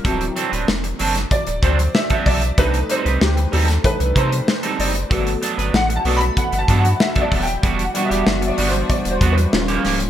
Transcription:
<<
  \new Staff \with { instrumentName = "Grand piano" } { \time 4/4 \key g \major \tempo 4 = 95 << { bes'16 r4. r16 d''8 c''8 e''8 d''8 | b'8 c''8 g'8 a'8 b'8 c''4 d''8~ | d''8 r8 \tuplet 3/2 { fis''8 a''8 b''8 fis''8 a''8 fis''8 e''8 d''8 g''8~ } | \tuplet 3/2 { g''8 fis''8 e''8~ e''8 d''8 c''8 d''8 c''8 b'8 } r4 | } \\ { <fis c' e'>1 | <a d' ees'>8 r4. <a d' ees'>8 r4. | <a b fis'>8 r4 <a b fis'>8 r2 | r8 <g d' fis'>4. r4 <g des' f'>4 | } >> }
  \new Staff \with { instrumentName = "Clean electric guitar" } { \time 4/4 \key g \major <fis c' d' a'>16 r16 <fis c' d' a'>16 <fis c' d' b'>16 r8 <fis c' d' a'>16 r8. <fis c' d' a'>16 r8 <fis c' d' a'>16 <fis c' d' a'>16 r16 | <g c' ees' a'>16 r16 <g c' ees' a'>16 <g c' ees' b'>16 r8 <g c' ees' a'>16 r8. <g c' ees' a'>16 r8 <g c' ees' a'>16 <g c' ees' a'>16 r16 | <fis b d' a'>16 r16 <fis b d' a'>16 <fis b d' b'>16 r8 <fis b d' a'>16 r8. <fis b d' a'>16 r8 <fis b d' a'>16 <fis b d' a'>16 r16 | <g b d' fis'>16 r16 <g b d' fis'>16 <g b d' g'>16 r8 <g b d' fis'>16 r8. <g b d' fis'>16 r8 <f bes des' g'>16 <f bes des' g'>16 r16 | }
  \new Staff \with { instrumentName = "String section" } { \time 4/4 \key g \major << { r1 | r1 | r1 | <e b d' fis'>2. <ees bes des' f'>4 | } \\ { r1 | r1 | r1 | g1 | } >> }
  \new Staff \with { instrumentName = "Sub bass" } { \clef bass \time 4/4 \key g \major d,,8 r16 d,,16 e,,8 fis,,8 r16 d,,16 d,8 r8 b,,8 | c,8 r16 c,16 d,8 ees,8 r16 c,16 c8 r8 fis,,8 | g,,8 r16 g,,16 a,,8 b,,8 r16 g,,16 g,8 r8 ees,,8 | e,,8 r16 e,,16 fis,,8 g,,8 r16 e,,16 e,8 ees,,8 des,,8 | }
  \new DrumStaff \with { instrumentName = "Drums" } \drummode { \time 4/4 <hh bd>16 hh16 hh16 hh16 sn16 hh16 hho16 <hh sn>16 <hh bd>16 hh16 <hh bd>16 hh16 sn16 <hh bd>16 <hho bd>16 hh16 | <hh bd>16 hh16 hh16 hh16 sn16 hh16 hho16 <hh sn>16 <hh bd>16 hh16 <hh bd>16 hh16 sn16 hh16 hho16 hh16 | <hh bd>16 hh16 hh16 hh16 sn16 hh16 hho16 hh16 <hh bd>16 hh16 <hh bd>16 hh16 sn16 <hh bd>16 <hho bd>16 hh16 | <hh bd>16 hh16 hh16 hh16 sn16 hh16 hho16 hh16 <hh bd>16 hh16 <hh bd>16 hh16 sn16 hh16 <hho sn>16 hh16 | }
>>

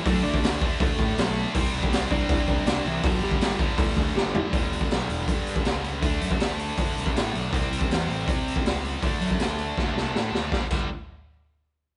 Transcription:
<<
  \new Staff \with { instrumentName = "Lead electric guitar" } { \time 4/4 \key d \mixolydian \tempo 4 = 160 <fis fis'>8 <d' d''>4 r8 <a a'>4 <a a'>8. r16 | r4. <d' d''>4. <d' d''>8 <e e'>8 | <fis fis'>8 <g g'>4 r8 <a a'>4 <g g'>8. r16 | r1 |
r1 | r1 | r1 | r1 | }
  \new Staff \with { instrumentName = "Distorted electric guitar" } { \clef bass \time 4/4 \key d \mixolydian <d a d'>4. <d a d'>2~ <d a d'>8 | <c g c'>4. <c g c'>2~ <c g c'>8 | <g, d g>4. <g, d g>2~ <g, d g>8 | <g, d g>1 |
<d a d'>1 | <c g c'>1 | <d a d'>1 | <g, d g>8 <g, d g>8 r2. | }
  \new Staff \with { instrumentName = "Picked electric bass" } { \clef bass \time 4/4 \key d \mixolydian d,8 d,8 d,4 d,8 a,8 b,,4 | c,8 c,8 c,8 c,8 c,8 c,8 c,8 c,8 | g,,8 g,,8 g,,4 g,,8 d,8 g,,4 | g,,8 g,,8 b,,8 e,,8 g,4 cis,4 |
d,8 fis,8 d,4 d,8 c,8 a,8 b,,8 | c,8 c,8 e,8 a,,8 c4 cis,4 | d,8 fis,8 d,4 d,8 c,8 a,8 d,8 | g,,8 g,,8 r2. | }
  \new DrumStaff \with { instrumentName = "Drums" } \drummode { \time 4/4 <hho bd>8. bd16 <hho sn>8 bd8 <hho bd>8 bd8 <hho sn>4 | <hho bd>8. bd16 <hho sn>8 bd8 <hho bd>8 bd8 <hho sn>4 | <hho bd>8. bd16 <hho sn>8 bd8 <hho bd>8 bd8 sn8 tomfh8 | <hho bd>8 hho16 bd16 <hho sn>8 hho8 <hho bd>8 hho16 bd16 <hho sn>8 hho8 |
<hho bd>8 hho16 bd16 <hho sn>8 hho8 <hho bd>8 hho16 bd16 <hho sn>8 hho8 | <hho bd>8 hho16 bd16 <hho sn>8 hho8 <hho bd>8 hho16 bd16 <hho sn>8 hho8 | <hho bd>8 hho16 bd16 <hho sn>8 hho8 <bd sn>8 sn8 sn8 sn8 | <bd sn>8 <cymc bd>8 r4 r4 r4 | }
>>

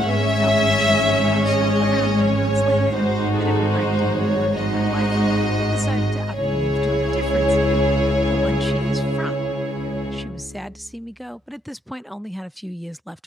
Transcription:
<<
  \new Staff \with { instrumentName = "Violin section" } { \time 4/4 \key cis \minor \tempo 4 = 35 e''4 dis''8 cis''8 bis'16 a'16 bis'16 cis''16 dis''4 | cis''1 | }
  \new Staff \with { instrumentName = "Violin section" } { \time 4/4 \key cis \minor <cis' cis''>2 <fis' bis'>4 <fis' bis'>4 | <gis' cis''>1 | }
  \new Staff \with { instrumentName = "Viola section" } { \time 4/4 \key cis \minor <gis cis'>2 <gis dis'>4 <gis dis'>4 | <gis e'>1 | }
  \new Staff \with { instrumentName = "Cello section" } { \clef bass \time 4/4 \key cis \minor gis,2 gis,2 | cis1 | }
  \new Staff \with { instrumentName = "Double bass section" } { \clef bass \time 4/4 \key cis \minor gis,,2 gis,,2 | cis,1 | }
>>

